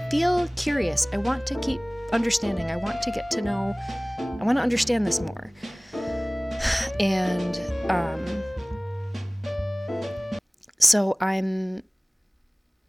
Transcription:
Already playing: B1 B3 D4 F4 A4 E5
0.37 snare, hi-hat pedal
0.67 D5, snare
0.81 C2, brush sweep, kick
1.01 B4
1.12 C5
1.25 snare, hi-hat pedal
1.54 A#3 D4 E4 A4 A#4
1.68 G1, brush sweep, kick
2.12 snare, hi-hat pedal
2.42 F1 B3 E4 F4 A4 D5, snare
2.56 G1 E5, brush sweep, kick
2.86 F5, snare, ride
3.00 hi-hat pedal
3.30 B3 E4 F4 A4 E5, muted upright bass stroke
3.44 B1 F5, brush sweep, kick
3.77 G5
3.88 snare, hi-hat pedal
4.17 C2 C4 E4 F4 A4, snare
4.32 D2, brush sweep, kick
4.75 snare, hi-hat pedal
5.06 B3 E4 F4 A4, snare
5.19 G1, brush sweep, kick
5.63 snare, hi-hat pedal
5.93 A#3 D4 E4 A4 E5, snare
6.07 C2, brush sweep, kick
6.51 snare, hi-hat pedal
6.66 snare
6.80 D5, snare
6.95 G1, brush sweep, kick
7.24 A#3 D4 E4 A4, snare
7.38 snare, hi-hat pedal
7.68 C#5, kick, ride
7.82 C#2 A#3 D#4 E4 G4, brush sweep
8.15 C5
8.26 snare, hi-hat pedal
8.56 C2 A#4, kick, snare
8.70 G2, brush sweep, kick
9.14 snare, hi-hat pedal
9.44 D5, snare
9.58 G2, brush sweep, kick
9.88 B3 E4 F4 A4 E5
10.01 D5, snare, hi-hat pedal
10.16 A2
10.31 F#2, snare

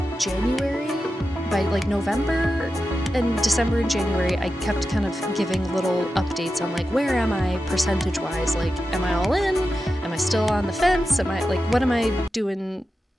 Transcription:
Already playing: D3 D4 E4 F#4 A4
0.12 E4
0.28 A1 F#4, shaker
0.43 E4 A4
0.58 D4 F#5, finger snap, kick
0.74 E4 A4
0.89 F#4 D5, low woodblock, shaker
1.05 E4 F#4
1.20 E2 E3 B3 C#4 G#4, kick
1.36 E4
1.51 G#4, low woodblock, shaker
1.67 E4
1.82 C#4, finger snap, kick
1.98 C#4 E4
2.12 B1 C#4 G#4, shaker
2.29 E4
2.44 E2 C#4 G#4, kick, low woodblock
2.60 E4
2.75 G#4, shaker
2.90 C#2 C#4 E4
3.06 C#4, finger snap, kick
3.22 E4
3.37 G#4, low woodblock, shaker
3.53 E4
3.68 C#4, kick
3.83 C#4 E4
3.99 C#4 G#4, shaker
4.14 E4
4.29 C#4 G#4, finger snap, kick, low woodblock
4.45 E4
4.61 B1 G#4, shaker
4.76 C#4 E4
4.92 C#4, kick
5.07 E4
5.22 G#4, low woodblock, shaker
5.38 E4
5.53 C#4, finger snap, kick
5.69 C#4 E4
5.84 C#4 G#4, shaker
6.00 E4
6.15 D3 D4 E4 F#4 A4, kick, low woodblock
6.30 E4
6.46 F#4, shaker
6.61 D4 E4
6.77 D4, finger snap, kick
6.92 E4
7.08 D2 F#4, low woodblock, shaker
7.23 E4
7.39 D2 D4, kick
7.55 D4 E4
7.70 D4 F#4, shaker
7.86 E4
8.01 D4 F#4, finger snap, kick, low woodblock
8.16 E4
8.32 A1 F#4, shaker
8.47 D4 E4
8.63 D4, kick
8.78 E4
8.93 F#4, low woodblock, shaker
9.09 E4
9.24 D4, finger snap, kick
9.40 D4 E4
9.56 A1 D4 F#4, shaker
9.71 E4
9.86 D4 F#4, kick, low woodblock
10.02 E4
10.17 F#2 F#4, shaker
10.33 E4
10.48 D4 F#4, finger snap, kick
10.64 E4 A4
10.79 D1 F#4 E5, low woodblock, shaker
10.95 E4
11.09 E2 E3 B3 C#4 F#4 G#4, kick
11.25 E4
11.41 G#4, low woodblock, shaker
11.56 E4
11.72 G#4, finger snap, kick
11.87 C#4 E4
12.03 B1 C#4 G#4, shaker
12.18 E4

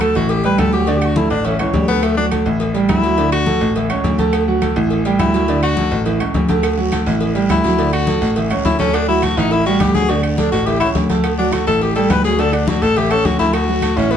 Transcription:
0.01 A3 A4 A5, cowbell, high conga, low agogo, claves
0.15 A1 E3 E4 F#4 E5, high conga, low agogo
0.29 G4, cowbell, high conga
0.44 G3 G4 B4 G5, cowbell, high conga
0.58 D2 A4, cowbell, high conga, low agogo, claves
0.73 F#3 F#4 G4 F#5, cowbell
0.87 D3 D4 F#4 D5, cowbell, high conga, low agogo
0.97 G4
1.02 high conga, low agogo, claves
1.06 F#4
1.16 A3 E4 A4 A5, cowbell, high conga
1.30 A1 D4, high conga, low agogo
1.45 E3 C#4 E4 E5, cowbell, high conga, low agogo
1.59 C#2 E3 C#4 C#5 C#6, high conga, low agogo, claves
1.74 D2 G3, cowbell, high conga
1.88 A3 B3 A4 A5, cowbell, high conga, low agogo
2.03 A3, cowbell, high conga, low agogo, claves
2.17 F#3 D4 F#4 F#5, high conga
2.31 A3 A4 A5, cowbell, high conga, low agogo, claves
2.45 A1 E3 E4 E5, low agogo
2.60 cowbell, high conga
2.74 G3 G4 G5, cowbell, high conga
2.89 D2 E4, cowbell, high conga, low timbale, low agogo, claves
3.03 F#3 F#4 F#5, cowbell
3.18 D3 D4 D5, cowbell, high conga, low agogo
3.32 F#4, high conga, low agogo, claves
3.46 A3 A4 A5, cowbell, high conga
3.61 A1, high conga, low agogo
3.75 E3 E4 E5, cowbell, high conga, low agogo
3.90 C#2 C#4 C#5 C#6, high conga, low agogo, claves
4.04 D2, cowbell, high conga
4.18 A3 A4 A5, cowbell, high conga, low agogo
4.33 cowbell, high conga, low agogo, claves
4.48 F#3 F#4 F#5, high conga
4.62 A3 A4 A5, cowbell, high conga, low agogo, claves
4.76 A1 E3 E4 E5, high conga, low agogo
4.90 cowbell, high conga
5.05 G3 G4 G5, cowbell, high conga
5.19 D2 E4, cowbell, high conga, low timbale, low agogo, claves
5.34 F#3 F#4 F#5, cowbell
5.48 D3 D4 D5, cowbell, high conga, low agogo
5.62 F#4, high conga, low agogo, claves
5.77 A3 A4 A5, cowbell, high conga
5.91 A1, low agogo
6.06 E3 E4 E5, cowbell, high conga, low agogo
6.20 C#2 C#4 C#5 C#6, high conga, low agogo, claves
6.34 D2, cowbell, high conga, low timbale
6.49 A3 A4 A5, cowbell, high conga, low agogo
6.63 cowbell, high conga, low agogo, long guiro, claves
6.77 F#3 F#4 F#5, high conga
6.92 A3 A4 A5, cowbell, high conga, low agogo, short guiro, claves
7.06 A1 E3 E4 E5, low agogo, short guiro
7.21 cowbell, high conga, long guiro
7.35 G3 G4 G5, cowbell, high conga
7.49 D2 E4, cowbell, high conga, low timbale, low agogo, short guiro, claves
7.64 F#3 F#4 F#5, cowbell, high conga, short guiro
7.78 D3 D4 D5, cowbell, high conga, low agogo, long guiro
7.93 F#4, low agogo, claves
8.07 A3 A4 A5, cowbell, high conga, short guiro
8.21 A1, high conga, low agogo, short guiro
8.36 E3 E4 E5, cowbell, low agogo, long guiro
8.50 C#2 C#4 C#5 C#6, high conga, low agogo, claves
8.65 D2 E4, cowbell, high conga, low timbale, short guiro
8.79 A3 C#4 A4 A5, cowbell, high conga, low agogo, short guiro
8.94 D4, cowbell, high conga, low agogo, long guiro, claves
9.08 F#3 E4 F#4 F#5, high conga
9.22 A3 F#4 A4 A5, cowbell, high conga, low agogo, short guiro, claves
9.37 A1 E3 D#4 E4 E5, high conga, low agogo, short guiro
9.51 E4, cowbell, high conga, long guiro
9.66 G3 F#4 G4 G5, cowbell, high conga
9.80 D2 G4, cowbell, high conga, low agogo, short guiro, claves
9.94 F#3 F#4 G#4 F#5, cowbell, high conga, short guiro
10.09 D3 D4 F#4 D5, cowbell, high conga, low agogo, long guiro
10.23 A3, high conga, low agogo, claves
10.38 A3 D4 A4 A5, cowbell, high conga, short guiro
10.52 A1 F#4, high conga, low agogo, short guiro
10.66 E3 E4 G4 E5, cowbell, high conga, low agogo, long guiro
10.80 C#2 C#4 E4 C#5 C#6, high conga, low agogo, claves
10.95 D2, cowbell, high conga, low timbale, short guiro
11.09 A3 A4 A5, cowbell, high conga, low agogo, short guiro
11.24 cowbell, high conga, low agogo, long guiro, claves
11.38 F#3 D4 F#4 F#5, high conga
11.52 A3 F#4 A4 A5, cowbell, high conga, low agogo, short guiro, claves
11.67 A1 E3 E4 A4 E5, high conga, low agogo, short guiro
11.81 G4, cowbell, high conga, long guiro
11.95 G3 G4 A4 G5, cowbell, high conga
12.10 D2 B4, cowbell, high conga, low agogo, short guiro, claves
12.24 F#3 F#4 G#4 F#5, cowbell, short guiro
12.39 D3 D4 A4 D5, cowbell, high conga, low agogo, long guiro
12.53 D4, high conga, low agogo, claves
12.68 A3 F#4 A4 A5, cowbell, high conga, short guiro
12.82 A1 A4, low agogo, short guiro
12.96 E3 E4 G4 E5, cowbell, high conga, low agogo, long guiro
13.11 C#4 A4 C#5 C#6, high conga, low agogo, claves
13.25 D2 F#4, cowbell, high conga, short guiro
13.39 A3 E4 A4 A5, cowbell, high conga, low agogo, short guiro
13.53 F#4, cowbell, high conga, low agogo, long guiro, claves
13.68 F#3 F#4 F#5, high conga
13.82 A3 A4 A5, cowbell, high conga, low agogo, short guiro, claves
13.96 A1 E3 C#4 E4 E5, high conga, low agogo, short guiro
14.11 B3, cowbell, high conga, long guiro

